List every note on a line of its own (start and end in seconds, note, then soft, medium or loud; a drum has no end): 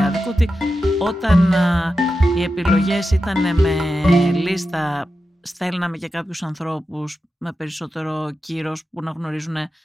0.00 0.37 G3 medium
0.00 0.15 F4 medium
0.14 0.83 E5 medium
0.14 calabash click soft
0.38 calabash thump medium
0.49 calabash click soft
0.61 1.06 D4 medium
0.61 calabash click soft
0.83 1.52 G4 medium
0.83 calabash thump medium
1.07 calabash click medium
1.29 1.75 F3 medium
1.29 calabash thump medium
1.53 2.21 D5 medium
1.63 calabash click soft
1.74 calabash thump medium
1.74 calabash click soft
1.86 calabash click soft
1.98 2.44 C4 medium
2.09 calabash click soft
2.20 2.90 F4 medium
2.20 calabash thump medium
2.32 calabash click soft
2.42 calabash click soft
2.65 3.13 G3 medium
2.65 calabash thump medium
2.65 calabash click medium
2.77 calabash click soft
2.90 3.58 E5 medium
3.11 calabash thump medium
3.23 calabash click medium
3.36 3.81 D4 medium
3.58 4.27 G4 medium
3.58 calabash thump medium
3.80 calabash click medium
4.04 7.42 F3 medium
4.04 calabash thump medium
4.08 7.46 F4 medium
4.08 7.50 F5 medium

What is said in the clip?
άδικο, ότι όταν οι επιλογές ήταν με λίστα στέλναμε και κάποιους ανθρώπους με περισσότερο κύρος που να γνωρίζουν